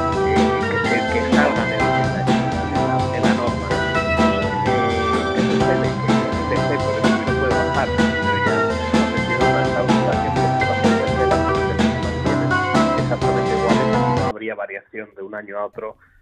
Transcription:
Already playing: E2 G3 B3 E4 G4 B4 B5
0.00 muted conga
0.12 G4, kick, closed hi-hat, tambourine, high conga
0.24 E2, high conga
0.36 G3 B3 E4 A4, snare, clap, closed hi-hat, tambourine
0.48 muted conga, low conga
0.60 G2 A#4, closed hi-hat, tambourine, high conga
0.74 low conga
0.83 A2 A3 B3 C4 E4 G4 A4 C5 A5, closed hi-hat, tambourine, high conga
1.07 E2 C4 A4, closed hi-hat, tambourine
1.20 snare
1.31 A3 C4 E4 G4 C5, snare, clap, closed hi-hat, tambourine, muted conga, high conga
1.44 closed hi-hat
1.56 B1, kick, closed hi-hat, tambourine, high conga, low conga
1.68 closed hi-hat
1.79 C2 G3 C4 E4 G4 G5, kick, closed hi-hat, tambourine
1.92 snare, muted conga
2.03 kick, closed hi-hat, tambourine, high conga
2.15 C2, high conga
2.27 G3 B3 C4 E4 G4, snare, clap, closed hi-hat, tambourine
2.40 muted conga, low conga
2.51 E2 D4 B4, kick, closed hi-hat, tambourine, high conga
2.65 low conga
2.75 C3 G3 C4 E4 G4 C5, kick, closed hi-hat, tambourine, muted conga, high conga
2.89 muted conga
2.99 G1, kick, closed hi-hat, tambourine
3.12 snare
3.22 G3 C4 E4 G4 C5 C6, snare, clap, closed hi-hat, tambourine, high conga
3.35 closed hi-hat, muted conga
3.47 D#2, kick, closed hi-hat, tambourine, high conga, low conga
3.60 closed hi-hat
3.70 E2 G3 B3 E4 G4 B4 B5, kick, closed hi-hat, tambourine, muted conga
3.84 snare
3.94 E5, kick, snare, closed hi-hat, tambourine, high conga
4.07 E2, high conga
4.17 G3 B3 D4 E4 G4 B4, snare, clap, closed hi-hat, tambourine, muted conga
4.30 muted conga, low conga
4.41 G2 A4 B4, kick, closed hi-hat, tambourine, high conga
4.56 low conga
4.65 A1 A3 B3 C4 E4 G4 D5 D6, kick, closed hi-hat, tambourine, high conga
4.78 muted conga
4.89 E2, closed hi-hat, tambourine
5.01 snare
5.13 A3 C4 E4 G4, clap, tambourine, muted conga, high conga
5.25 muted conga
5.36 B1, snare, tambourine, high conga, low conga
5.49 snare
5.60 C2 G3 C4 E4 G4 C5 C6, kick, closed hi-hat
5.73 snare
5.84 kick, snare, closed hi-hat, tambourine, high conga
5.95 C2, high conga
6.08 G3 B3 C4 E4 G4 A4, snare, clap, closed hi-hat, tambourine
6.20 low conga
6.32 E2 D4 B4, kick, closed hi-hat, tambourine, high conga
6.47 low conga
6.55 C3 G3 C4 E4 G4 C5, kick, closed hi-hat, tambourine, muted conga, high conga
6.79 G1, kick, closed hi-hat, tambourine
6.92 snare
7.03 G3 C4 E4 F#4 G4, snare, clap, closed hi-hat, tambourine, muted conga, high conga
7.16 muted conga
7.27 D#2 G4, kick, closed hi-hat, tambourine, high conga, low conga
7.50 E2 G3 B3 E4 G4 B4 B5, kick, closed hi-hat, tambourine
7.74 kick, snare, closed hi-hat, tambourine, high conga
7.86 E2, high conga
7.98 G3 B3 E4 G4 B4, snare, clap, closed hi-hat, tambourine
8.10 low conga
8.22 G2, closed hi-hat, tambourine, high conga
8.36 low conga
8.45 A1 A3 C4 E4 G4 A4 A#4 A5, closed hi-hat, tambourine, high conga
8.69 E2 C5, closed hi-hat, tambourine
8.82 snare
8.93 A3 C4 E4 A4, snare, clap, closed hi-hat, tambourine, muted conga, high conga
9.05 closed hi-hat, muted conga
9.17 B1, kick, closed hi-hat, tambourine, high conga, low conga
9.30 closed hi-hat
9.40 C2 G3 C4 E4 G4 G5, kick, closed hi-hat, tambourine, muted conga
9.54 muted conga
9.65 kick, snare, closed hi-hat, tambourine, high conga
9.76 C2, high conga
9.88 G3 C4 E4 A4 C5, snare, clap, closed hi-hat, tambourine
10.00 muted conga, low conga
10.12 E2 C4 A4, kick, closed hi-hat, tambourine, high conga
10.27 low conga
10.36 C3 G3 B3 C4 E4 G4, kick, closed hi-hat, tambourine, high conga
10.49 muted conga
10.60 G1 C5, kick, closed hi-hat, tambourine
10.71 snare
10.83 G3 C4 E4 G4 A#4, snare, clap, closed hi-hat, tambourine, muted conga, high conga
10.96 C5, closed hi-hat
11.07 D#2, kick, closed hi-hat, tambourine, high conga, low conga
11.16 G4, closed hi-hat
11.31 E1 G3 B3 E4 G4 B4 B5, kick, closed hi-hat, muted conga
11.44 muted conga
11.49 G4
11.55 kick, snare, closed hi-hat, tambourine, high conga
11.66 E1, high conga
11.78 G3 B3 E4 G4, snare, clap, closed hi-hat, tambourine
11.91 muted conga, low conga
12.02 E2, kick, closed hi-hat, tambourine, high conga
12.15 low conga
12.24 C3 G3 C4 D4 E4 C5 C6, kick, closed hi-hat, tambourine, muted conga, high conga
12.50 G1 F#4, closed hi-hat, tambourine
12.73 D2 G3 C4 D4 E4, snare, clap, closed hi-hat, tambourine, muted conga, high conga
12.86 closed hi-hat, muted conga
12.98 C2, kick, closed hi-hat, tambourine, high conga, low conga
13.21 C2 G3 C4 E4 G4 E5 C6, kick, closed hi-hat, tambourine
13.35 snare
13.45 D2, snare, closed hi-hat, tambourine, high conga
13.57 closed hi-hat
13.68 C2 G3 A3 C4 E4 G4 C5, snare, clap, closed hi-hat, tambourine, muted conga
13.80 low conga
13.92 C2 B3 C4 A4, kick, closed hi-hat, high conga
14.07 low conga
14.16 G1 G3 B3 C4 E4 G4, kick, closed hi-hat, tambourine, muted conga, high conga

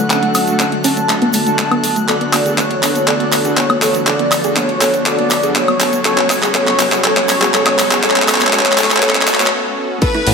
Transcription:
Already playing: D3 F#3 A3 F#4 A4 F#6, riser
0.10 A3 C#4 D4 F#4 A4 F#5, clap, closed hi-hat, shaker
0.23 A3, closed hi-hat
0.34 C#4, open hi-hat, high woodblock, shaker
0.47 A3 D4 F#4 A4, closed hi-hat, shaker
0.60 C#4, clap, closed hi-hat, shaker
0.72 A3, closed hi-hat
0.84 A3 C#4 D4 F#4 A4 A5, open hi-hat, shaker
0.97 A3, closed hi-hat, shaker
1.09 A3 D4 F#4 A4, clap, closed hi-hat, shaker
1.22 B3, closed hi-hat
1.33 A3 A5, open hi-hat, shaker
1.46 A3 D4 F#4 A4, closed hi-hat, shaker
1.58 A3 D4 F#4 A4, clap, closed hi-hat, shaker
1.71 B3, closed hi-hat, high woodblock
1.83 A3, open hi-hat, shaker
1.96 A3, closed hi-hat, shaker
2.08 B3 D4 F#4 A4 D5, clap, closed hi-hat, shaker
2.21 B3, closed hi-hat
2.33 B3, clap, open hi-hat, high woodblock, shaker
2.46 B3 D4 F#4 G#4 A4, closed hi-hat, shaker
2.58 B3 C#5, clap, closed hi-hat, shaker
2.71 B3, closed hi-hat
2.83 B3 D4 F#4 A4, clap, open hi-hat, shaker
2.95 B3, closed hi-hat, shaker
3.07 B3 D4 F#4 A4 D5, clap, closed hi-hat, shaker
3.20 B3, closed hi-hat
3.32 B3, clap, open hi-hat, shaker
3.44 B3 D4 F#4 G#4 A4, closed hi-hat, shaker
3.57 B3 C#5, clap, closed hi-hat, shaker
3.70 B3, closed hi-hat, high woodblock
3.82 B3 D4 F#4 A4, clap, open hi-hat, shaker
3.94 B3, closed hi-hat, shaker
4.07 B3 D4 F#4 A4 D5, clap, closed hi-hat, shaker
4.19 B3, closed hi-hat
4.32 B3, clap, open hi-hat, high woodblock, shaker
4.44 B3 D4 F#4 G#4 A4, closed hi-hat, shaker
4.56 B3 C#5, clap, closed hi-hat, shaker
4.69 B3, closed hi-hat
4.81 B3 D4 F#4 A4, clap, open hi-hat, shaker
4.94 B3, closed hi-hat, shaker
5.06 B3 D4 F#4 A4 D5, clap, closed hi-hat, shaker
5.19 B3, closed hi-hat
5.30 B3, clap, open hi-hat, shaker
5.43 B3 D4 F#4 G#4 A4, closed hi-hat, shaker
5.56 B3 C#5, clap, closed hi-hat, shaker
5.68 B3, closed hi-hat, high woodblock
5.80 B3 D4 F#4 A4, clap, open hi-hat, shaker
5.93 B3, closed hi-hat, shaker
6.05 C#3 F#3 B3 C#4 F#4 A4 C#5, clap, closed hi-hat, shaker
6.18 B3, clap, closed hi-hat
6.30 B3, clap, open hi-hat, high woodblock, shaker
6.42 B3 C#4 F#4 G#4 A4, clap, closed hi-hat, shaker
6.54 B3 C#4 F#4 A4 C#5, clap, closed hi-hat, shaker
6.67 B3, clap, closed hi-hat
6.79 B3, clap, open hi-hat, shaker
6.92 B3 C#4 F#4 G#4 A4, clap, closed hi-hat, shaker
7.04 B3 C#4 F#4 A4 C#5, clap, closed hi-hat, shaker
7.17 B3, clap, closed hi-hat
7.28 B3, clap, open hi-hat, shaker
7.42 B3 C#4 F#4 G#4 A4, clap, shaker
7.54 B3 C#4 F#4 A4 C#5, clap, closed hi-hat, shaker
7.66 B3, clap, closed hi-hat, high woodblock
7.79 B3, clap, open hi-hat, shaker
7.91 B3 C#4 F#4 G#4 A4, clap, closed hi-hat, shaker
8.03 B3 C#4 F#4 A4 C#5, clap, closed hi-hat, shaker
8.10 clap
8.16 B3, clap, closed hi-hat
8.22 clap
8.28 B3 C#4 F#4 A4 C#5, clap, open hi-hat, high woodblock, shaker
8.34 clap
8.40 B3, clap, closed hi-hat, shaker
8.47 clap
8.53 B3 C#4 F#4 A4 C#5, clap, closed hi-hat, shaker
8.59 clap
8.66 B3, clap, closed hi-hat
8.72 clap
8.78 B3 C#4 F#4 A4 C#5, clap, open hi-hat, shaker
8.84 clap
8.90 B3, clap, shaker
8.96 clap
9.02 B3 C#4 F#4 A4 C#5, clap, closed hi-hat, shaker
9.09 clap
9.15 B3, clap, closed hi-hat
9.21 clap
9.27 B3 C#4 F#4 A4 C#5, clap, open hi-hat, shaker
9.34 clap
9.40 B3, clap, closed hi-hat, shaker
9.46 clap
9.52 B3 C#4 F#4 A4
9.77 B3 C#4 F#4 A4
10.01 E3 A3 B3 E4 A4 B4, kick, closed hi-hat, crash
10.14 A3, cross-stick, closed hi-hat, high conga
10.27 A1 A3, closed hi-hat, open hi-hat

